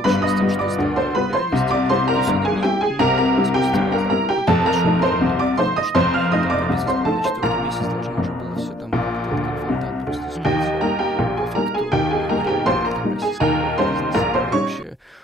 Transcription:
X:1
M:2/4
L:1/16
Q:1/4=81
K:Eb
V:1 name="Honky-tonk piano"
[=B=b] [ee']2 [dd']2 [cc'] [Bb] [cc']- | [cc'] [dd'] [cc'] [Bb]2 [Aa] [Gg] [Aa] | [Bb] [Bb]2 [Gg]2 [Bb] [Bb] [Gg] | [=A=a] [Bb]2 [cc']2 [dd'] [cc'] [ee'] |
[cc'] [ff'] [ee'] [dd']2 [cc'] [=A=a] [cc'] | [Bb]8- | [Bb]4 z4 | [Geg]2 [Bb] [Gg]2 [Aa] [Bb] [Aa] |
[Gg] [Aa] [Bb] [Gg] [cc'] [Bb]2 [Aa] | [Bgb]2 [cc']2 [Bb] [cc'] [_d_d']2 |]
V:2 name="Honky-tonk piano" clef=bass
[G,,,G,,]2 [G,=B,F]2 [D,,D,]2 [G,B,F]2 | [C,,C,]2 [G,C=E]2 [G,,,G,,]2 [G,CE]2 | [C,,C,]2 [G,C=E]2 [G,,,G,,]2 [G,CE]2 | [F,,,F,,]2 [F,=A,E]2 [C,,C,]2 [F,A,E]2 |
[F,,,F,,]2 [F,=A,E]2 [C,,C,]2 [F,A,E]2 | [B,,,B,,]2 [F,B,D]2 [F,,,F,,]2 [F,B,D]2 | [B,,,B,,]2 [D,,D,]2 [C,,C,]2 [D,,D,]2 | [E,,E,]2 [G,B,E]2 [B,,,B,,]2 [G,B,E]2 |
[E,,E,]2 [G,B,E]2 [B,,,B,,]2 [G,B,E]2 | [E,,E,]2 [G,_DE]2 [B,,,B,,]2 [G,DE]2 |]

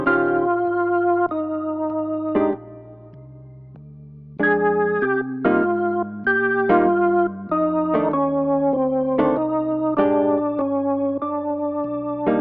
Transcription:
X:1
M:4/4
L:1/8
Q:"Swing" 1/4=97
K:Bbmix
V:1 name="Tonewheel organ"
F4 E4 | z6 A2 | G F2 z G F2 z | E2 _D2 C2 E2 |
D2 _D2 =D4 |]
V:2 name="Hollow-body jazz guitar"
[E,_DGc] z6 [A,=DG] | z6 [A,D]2 | z [G,B,E] z3 [G,B,E] z2 | z [E,=A,D] z3 [E,A,D] z2 |
[A,DG] z6 [G,B,E] |]
V:3 name="Tonewheel organ" clef=bass
B,,,2 A,,,2 G,,,2 A,,,2 | B,,,2 C,,2 D,,2 F,,2 | C,2 A,,2 B,,2 G,,2 | F,,2 E,,2 D,,2 C,,2 |
B,,,2 A,,,2 G,,,2 =B,,,2 |]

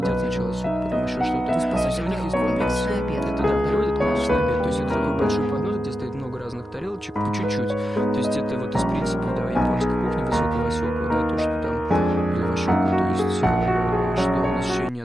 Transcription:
X:1
M:6/8
L:1/8
Q:3/8=74
K:B
V:1 name="Grand piano"
B2 e d f e | d2 c B3 | [K:G#m] G2 c B2 A | G3 z3 |
b B c B d B | _b _B ^B g G A | a A B A d A | _a _A ^A f F G |
[K:F#mix] f F G F c F |]
V:2 name="Grand piano"
B,,, F, D B, D B, | B,,, F, [B,D] B,,, G, [CE] | [K:G#m] C,, G, [B,E] D,, =G, [CE] | [G,,G,B,D]6 |
G,,3 [G,B,D]3 | [_B,,,=G,_D]3 [=B,,,B,^D]3 | D,,3 [A,D]3 | [=F,,_A,=D]3 [^F,,^A,^D]3 |
[K:F#mix] A,,,3 [F,C]3 |]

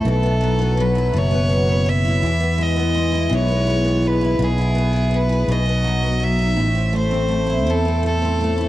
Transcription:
X:1
M:6/8
L:1/16
Q:3/8=55
K:E
V:1 name="Violin"
A4 B2 c4 e2- | e2 d4 c4 B2 | G4 B2 d4 e2- | e2 =c4 A2 A4 |]
V:2 name="Steel-string acoustic guitar"
B,, B, F, B, F, E B,, B, F, B, F, E | E, B, G, B, G, E E, B, G, B, G, E | B,, E B, E B, G B,, B, F, B, F, D | A,, =C A, C A, E A,, C A, C A, E |]
V:3 name="Fretless electric bass" clef=bass
B,,,6 F,,,6 | E,,6 B,,,6 | B,,,6 B,,,6 | A,,,6 E,,6 |]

